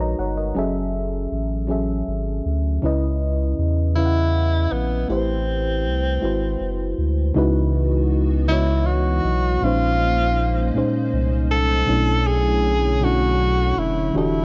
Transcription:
Already playing: A#1 G#3 D#4 F#4 A#4 B4 C#5
0.00 D#5 A#5
0.19 G1 C#5 F#5
0.37 A#4 D#5
0.55 F#1 F#3 C#4 G#4 A4
0.59 E5
1.32 A1
1.68 F#3 C#4 G#4 A4 E5
2.08 G#1
2.46 D2
2.82 C#2 C#3 C#4 E4 B4 D#5
3.59 E2
3.95 C#3 C#4 E4 B4 F5
4.05 F#5
4.72 A#1 B3
5.08 A1 A3 C4 E4 G4 B4 C5
5.85 C2
6.22 G#1 G#3 E4 F#4 B4 C5
6.61 F#1
6.98 D2
7.35 C#2 C#3 E3 G#3 B3 D#4 E4 F#4 B4 D#5
8.48 C#3 G#3 E4 F#4 D#5
8.52 C#5
8.86 F#4
9.25 B1
9.61 A#1 A#2 G#3 A#3 C#4 D#4 F4 C5
9.66 C5
10.74 C2 A#2 G#3 C#4 D#4 C5
11.13 C2
11.52 A4
11.87 B1 B2 D3 F#3 A3 C#4 D4 E4 C#5
12.27 G#4
13.00 B2 F#3 C#4 D4 E4
13.04 F#4 A4
13.78 F1 E4
14.14 E1 E3 G3 D4 F#4 G4 F#5
14.18 E4 A4

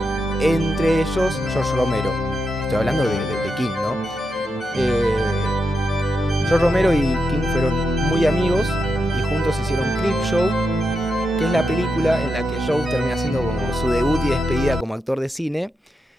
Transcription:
Already playing: G1 G2
0.03 G5
0.18 D5
0.32 B4
0.46 D3
0.60 G5
0.74 D5
0.88 B4
1.03 D3
1.18 G5
1.32 C2 C3 G5
1.47 E5
1.61 C5
1.76 G5
1.90 E5
2.04 C5
2.17 G2
2.32 G5
2.47 E5
2.61 C5
2.76 G2
2.90 G5
3.04 D2 D3 F#5
3.19 D5
3.33 C5
3.47 F#5
3.62 D5
3.76 C5
3.90 A2
4.04 F#5
4.18 D5
4.32 C5
4.46 A2
4.61 F#5
4.74 G1 G2 G5
4.88 D5
5.03 B4
5.17 G5
5.32 D5
5.45 B4
5.60 D3
5.75 G5
5.89 D5
6.02 B4
6.16 D3
6.29 G5
6.43 E1 E2 G5
6.59 E5
6.73 B4
6.87 G5
7.01 E5
7.15 B4
7.29 B2
7.43 G5
7.56 E5
7.70 B4
7.84 B2
7.97 G5
8.12 G1 G2 G5
8.27 E5
8.40 B4
8.55 G5
8.69 E5
8.83 B4
8.96 G3
9.10 G5
9.24 E5
9.38 B4
9.52 G3
9.67 G5
9.80 A1 A2 G5
9.95 E5
10.10 C5
10.23 G5
10.38 E5
10.52 C5
10.67 E3
10.81 G5
10.96 A1 A2 F#5
11.10 C5
11.24 A3
11.40 F#5
11.54 B1 B2 G5
11.68 E5
11.83 B4
11.98 G5
12.12 E5
12.27 B4
12.42 B3
12.56 G5
12.70 B1 B2 F#5
12.86 D#5
13.00 B4
13.14 F#5
13.28 E1 E2
13.43 B2
13.58 G4
13.73 B4
13.87 E5
14.01 B4
14.15 G5
14.29 E5
14.43 B4
14.57 G4
14.71 E4

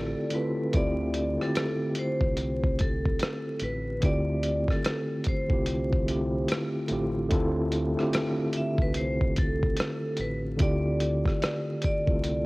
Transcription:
Already playing: A1 D3 A3 C4 E4 F4 G4 A4 D5
0.30 D3 A3 C4 E4, closed hi-hat
0.34 F4 A4 B4
0.71 D2 D3 A3 C4 E4, kick, closed hi-hat
0.75 F4 G4 D5
1.14 closed hi-hat
1.36 D3 A3 C4 E4
1.40 F4 G4 A4, cross-stick
1.56 cross-stick, closed hi-hat
1.95 C5, closed hi-hat
2.21 C2, kick
2.37 closed hi-hat
2.64 kick
2.79 A4, kick, closed hi-hat
3.06 kick
3.19 cross-stick, closed hi-hat
3.60 A1, closed hi-hat
3.64 B4
4.00 D2 D3 A3 C4 E4, kick, closed hi-hat
4.05 F4 G4 D5
4.43 closed hi-hat
4.68 A4, kick, cross-stick
4.84 cross-stick, closed hi-hat
5.24 kick, closed hi-hat
5.28 C5
5.48 C2 D3 A3 C4 E4, kick
5.52 F4 G4
5.66 closed hi-hat
5.93 kick
6.05 D3 A3 C4 E4, closed hi-hat
6.09 F4 G4
6.48 cross-stick, closed hi-hat
6.88 A1 D3 A3 C4 E4, closed hi-hat
6.92 F4 G4
7.28 D2 D3 A3 C4 E4 F4, kick, closed hi-hat
7.33 A4
7.72 closed hi-hat
7.95 D3 A3 C4 E4, cross-stick
7.99 F4 G4
8.13 cross-stick, closed hi-hat
8.53 E5, closed hi-hat
8.78 C2 B4, kick
8.94 C5, closed hi-hat
9.21 kick
9.36 A4, kick, closed hi-hat
9.63 kick
9.77 cross-stick, closed hi-hat
10.17 A1 B4, closed hi-hat
10.57 D2 D3 A3 C4 E4, kick, closed hi-hat
10.61 F4 G4 D5
11.00 closed hi-hat
11.25 kick, cross-stick
11.42 cross-stick, closed hi-hat
11.82 D5, kick, closed hi-hat
12.06 C2 D3 A3 C4 E4, kick
12.10 F4 A4
12.24 closed hi-hat

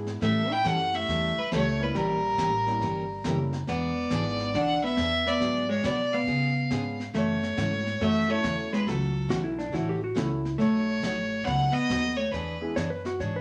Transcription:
Already playing: G#2 G#3 B3 D4 E4 G#4
0.06 snare
0.20 A2 E3 G3 A3 C#4 E4 A4 E5, brush sweep, kick, snare
0.51 E4 G5
0.64 F#2 E3 G3 A3 C#4 E4 G4 A4 F#5, kick, snare, hi-hat pedal
0.93 A3 E5, snare
1.08 E2 E3 G3 C#4 E4 A4, brush sweep, kick, snare
1.37 G3 B4, muted upright bass stroke
1.51 C#2 E3 G3 A3 C#4 E4 A4 C#5, kick, snare, hi-hat pedal
1.80 G3 A#3 C#4 E4 A#4 B4
1.94 A#1 E3 G3 A#3 C#4 G4 A#4, brush sweep, kick, snare
2.37 A1 E3 A#3 C#4 G4 A#4, kick, snare, hi-hat pedal
2.66 G3 A#3 C#4 E4 G4, snare
2.81 G1 E3 A#3 C#4 G4 A#4, brush sweep, kick, snare
3.24 F#1 E3 G3 A#3 C#4 E4 G4 A4 A#4, kick, snare, hi-hat pedal
3.52 snare
3.67 E1 E3 B3 D4 G#4 D5, brush sweep, kick, snare
4.10 G#1 E3 G#3 B3 D4 E4 G#4, kick, snare, hi-hat pedal
4.39 snare
4.54 B1 E3 B3 D4 G#4 F#5, brush sweep, kick, snare
4.84 B3 E5
4.97 E2 E3 B3 D4 G#4, kick, snare, hi-hat pedal
5.26 B3 D5, snare
5.40 G#2 D3 F#3 B3 F#4 G#4, brush sweep, kick, snare
5.69 G#3 C#5
5.83 B2 D3 F#3 B3 F#4 G#4 D5, kick, snare, hi-hat pedal
6.13 B3 F5
6.27 C#3 G#3 B3 F4 G#4, brush sweep, kick, snare
6.70 G#2 C#3 G#3 B3 C#4 D4 F4 G#4, kick, snare, hi-hat pedal
7.00 snare
7.13 F#2 C#3 E3 A3 C#4 F#4 C#5, brush sweep, kick, snare
7.43 snare
7.56 G#2 C#3 E3 A3 C#4 E4 F#4 A4, kick, snare, hi-hat pedal
7.86 snare
8.00 F#2 C#3 E3 A3 C#4 F#4 E5, brush sweep, kick, snare
8.28 A3 C#4 E4 F#4 A4 C#5
8.43 E2 C#3 E3 A3 C#4 F#4, kick, snare, hi-hat pedal
8.73 G#3 B4, snare
8.86 C#2 C#3 E3 F#3 A3 C#4 F#4 A4, brush sweep, kick, snare
9.29 B1 C#3 E3 A3 C#4 F#4, kick, snare, hi-hat pedal
9.44 E4
9.59 D4, snare
9.72 A1 C#3 E3 A3 C#4 E4 F#4 A4, brush sweep, kick, snare
9.89 G4
10.04 F#4
10.15 C#2 C#3 E3 A3 C#4 E4 F#4 A4, kick, snare, hi-hat pedal
10.45 snare
10.58 B1 B2 F#3 A3 D#4 F#4 C#5, brush sweep, kick, snare
11.02 A1 B2 F#3 A3 D#4 F#4, kick, snare, hi-hat pedal
11.44 C#2 B2 F#3 A3 B3 D#4 F#4 F#5, brush sweep, kick, snare
11.72 B3 D#5
11.89 D#2 B2 F#3 A3 D#4 F#4, kick, snare, hi-hat pedal
12.16 A3 C#5
12.31 E2 E3 B3 D4 G#4 B4, brush sweep, kick, snare
12.61 G#3 B3 D4 E4 G#4
12.76 F#2 E3 B3 D4 G#4 C#5, kick, snare, hi-hat pedal
12.90 B4
13.05 F#4, snare
13.20 G#2 E3 B3 D4 G#4 C#5, brush sweep, kick, snare
13.36 B4

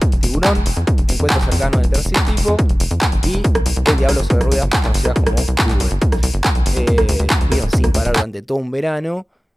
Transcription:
0.02 kick, closed hi-hat
0.12 F1, closed hi-hat
0.23 F1, open hi-hat
0.34 F1, closed hi-hat
0.44 kick, clap, closed hi-hat
0.55 F1, closed hi-hat
0.66 F1, open hi-hat
0.77 F2, closed hi-hat
0.87 kick, closed hi-hat
0.98 F1, closed hi-hat
1.09 F1, open hi-hat
1.19 F2, closed hi-hat
1.30 kick, clap, closed hi-hat
1.41 F1, clap, closed hi-hat
1.52 F2, open hi-hat
1.62 F1, closed hi-hat
1.73 kick, closed hi-hat
1.84 F1, closed hi-hat
1.94 F1, open hi-hat
2.05 F1, closed hi-hat
2.16 kick, clap, closed hi-hat
2.26 F1, clap, closed hi-hat
2.37 F1, open hi-hat
2.48 F2, closed hi-hat
2.59 kick, closed hi-hat
2.69 F1, closed hi-hat
2.80 F1, open hi-hat
2.91 F2, closed hi-hat
3.02 kick, clap, closed hi-hat
3.12 G1, closed hi-hat
3.23 F1, open hi-hat
3.34 F1, closed hi-hat
3.44 kick, closed hi-hat
3.55 C2, cross-stick, closed hi-hat
3.66 C2, open hi-hat
3.76 C2, closed hi-hat
3.87 kick, clap, closed hi-hat
3.98 C2, closed hi-hat
4.08 C2, cross-stick, open hi-hat
4.19 G1, closed hi-hat
4.30 kick, closed hi-hat
4.41 C2, cross-stick, closed hi-hat
4.51 C2, open hi-hat
4.62 G1, closed hi-hat
4.73 kick, clap, closed hi-hat
4.84 C2, clap, closed hi-hat
4.94 G1, open hi-hat
5.05 C2, cross-stick, closed hi-hat
5.16 kick, closed hi-hat
5.26 C2, cross-stick, closed hi-hat
5.37 C2, open hi-hat
5.48 C2, closed hi-hat
5.59 kick, clap, closed hi-hat
5.69 C2, clap, closed hi-hat
5.80 C2, open hi-hat
5.91 G1, closed hi-hat
6.01 kick, closed hi-hat
6.12 C2, cross-stick, closed hi-hat
6.23 C2, open hi-hat
6.34 G1, closed hi-hat
6.44 kick, clap, closed hi-hat
6.55 C2, closed hi-hat
6.66 G1, open hi-hat
6.76 C2, closed hi-hat
6.87 kick, closed hi-hat
6.98 D2, cross-stick, closed hi-hat
7.09 D2, open hi-hat
7.19 D2, closed hi-hat
7.30 kick, clap, closed hi-hat
7.41 D2, closed hi-hat
7.52 D2, cross-stick, open hi-hat
7.62 D1, closed hi-hat
7.73 kick, closed hi-hat
7.84 D2, cross-stick, closed hi-hat
7.94 D2, open hi-hat
8.05 D1, closed hi-hat
8.16 kick, clap, closed hi-hat

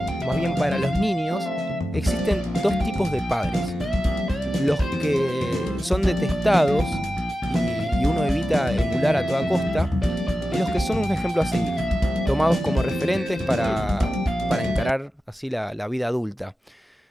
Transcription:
Already playing: F3 A3 C4 D4 G4
0.07 D2 G5, ride
0.20 E5, muted slap bass stroke, ride
0.31 F1 F3 A3 C4 D4 G4, hi-hat pedal
0.45 F5, ride
0.57 D4 A4, snare, ride
0.69 F3 A3 C4 D4 E4 C5, ride, high conga
0.82 F5, hi-hat pedal, low conga
0.94 kick, ride, high conga
1.07 G4
1.30 F3 A3 C4 D4 G4
1.45 F3 A3 C4 D4 F4 E5
1.57 snare
1.70 high tom
1.81 mid tom
1.94 floor tom
2.06 A#1 F3 A#3 C4 D4 G4 D5, kick, crash
2.19 ride, high conga
2.30 A#1 D4 A4 D5, kick, hi-hat pedal
2.44 F3 A#3 C4 D4 F4, ride
2.55 F5, snare, hi-hat pedal, ride
2.68 D2 D4 G4, ride, high conga
2.79 F3 A#3 C4 D4 G4 G5, muted slap bass stroke, kick, hi-hat pedal, low conga
2.94 G1, snare, ride
3.05 D4, hi-hat pedal, ride
3.19 A#1, ride
3.30 hi-hat pedal
3.43 A#1, ride, low conga
3.54 F3 A#3 C4 F4 F5, snare, hi-hat pedal, ride
3.58 D4
3.68 F2, ride
3.80 A#1 E5, hi-hat pedal, low conga
3.93 kick, snare, ride, high conga
4.04 C2 F3 A#3 C4 D4 G4, kick, hi-hat pedal, ride
4.17 ride, high conga
4.29 C2 D4 D5, kick, hi-hat pedal
4.33 G4
4.42 F3 A#3 C4 D4 G4, ride
4.54 snare, hi-hat pedal, ride
4.67 E2, snare, ride
4.72 G4
4.79 F3 A3 C4 E4 G4 C5, kick, hi-hat pedal, low conga
4.92 E2, snare, ride
5.03 hi-hat pedal, ride
5.16 F2, ride
5.28 hi-hat pedal
5.41 F2, snare, ride, low conga
5.52 F3 A3 C4 E4 G4, snare, hi-hat pedal, ride
5.66 C2, ride
5.78 F3 E4 A4, hi-hat pedal
5.91 kick, snare, ride, high conga
6.03 A#1 F3 A#3 C4 D4 G4 D5, kick, hi-hat pedal, ride
6.17 ride, high conga
6.29 A#1 D5, kick, hi-hat pedal
6.42 F3 A#3 C4 D4 G4, ride
6.54 F5, snare, hi-hat pedal, ride
6.67 D2 D4, ride, high conga
6.79 F3 A#3 C4 D4 E4 G5, muted slap bass stroke, kick, hi-hat pedal, low conga
6.92 G1, snare, ride
7.04 D4 F4, hi-hat pedal, ride
7.16 A#1, ride
7.29 hi-hat pedal
7.42 A#1, snare, ride, low conga
7.54 F3 A#3 C4 D4 E4 E5, snare, hi-hat pedal, ride
7.67 F2, ride
7.79 A#2 D4 G4 F5, hi-hat pedal, low conga
7.92 kick, ride, high conga
8.03 C2 F3 A#3 C4 D4 G4, kick, hi-hat pedal, ride
8.16 ride, high conga
8.28 C2 D4 E4 D5, kick, hi-hat pedal
8.41 F3 A#3 C4 D4 E4, ride
8.54 snare, hi-hat pedal, ride
8.66 C2 D4 G4, snare, ride, high conga
8.77 F3 A3 C4 E4 G4 E5, muted slap bass stroke, kick, hi-hat pedal, low conga
8.92 E2, snare, ride
9.03 hi-hat pedal, high tom
9.17 F2
9.28 snare, hi-hat pedal
9.42 F2, mid tom, low conga
9.54 F3 A3 C4 E4 G4 G5, snare, hi-hat pedal
9.66 C2
9.78 C2 E4 A4 F5, floor tom, hi-hat pedal, high conga, low conga
9.92 floor tom, high conga
10.02 A#1 F3 A#3 C4 D4 G4 D5, kick, hi-hat pedal, ride
10.17 ride, high conga
10.28 A#1 D4 G4 D5, kick, hi-hat pedal
10.41 F3 A#3 C4 D4 G4, ride
10.53 F5, snare, hi-hat pedal, ride
10.67 D2 D4 A4, snare, ride, high conga
10.77 F3 A#3 C4 D4 G4 G5, muted slap bass stroke, kick, hi-hat pedal, low conga
10.92 G1, snare, ride
11.03 D4 G4, hi-hat pedal, ride
11.16 A#1, ride
11.29 hi-hat pedal
11.41 A#1, ride, low conga
11.52 F3 A#3 C4 D4 G4 F5, snare, hi-hat pedal, ride
11.66 F2, ride
11.77 A#1 D4 A4 E5, hi-hat pedal, low conga
11.91 kick, ride, high conga
12.02 C2 F3 A#3 C4 D4 G4, kick, hi-hat pedal, ride
12.15 ride, high conga
12.27 C2 D4 D5, kick, hi-hat pedal
12.40 F3 A#3 C4 D4 E4, ride
12.52 snare, hi-hat pedal, ride
12.65 E2 G4, snare, ride, high conga
12.75 F3 A3 C4 E4 G4 C5, kick, hi-hat pedal, low conga
12.89 E2, snare, ride
13.00 hi-hat pedal, ride
13.14 F2, ride
13.25 hi-hat pedal
13.39 F2, snare, ride, low conga
13.50 F3 A3 C4 E4 G4, snare, hi-hat pedal, ride
13.64 C2, ride
13.76 C2 E4 A4, hi-hat pedal, low conga
13.89 kick, snare, ride, high conga
14.00 A#1 F3 A#3 C4 D4 G4 G5, kick, hi-hat pedal, ride
14.13 ride, high conga
14.26 A#1 D4 G4 F5, kick, hi-hat pedal
14.40 F3 A#3 C4 D4 G4, ride
14.51 E5, snare, hi-hat pedal, ride
14.64 D2 D4 A#4, ride, high conga
14.76 F3 A#3 C4 D4 G4 D5, muted slap bass stroke, kick, hi-hat pedal, low conga

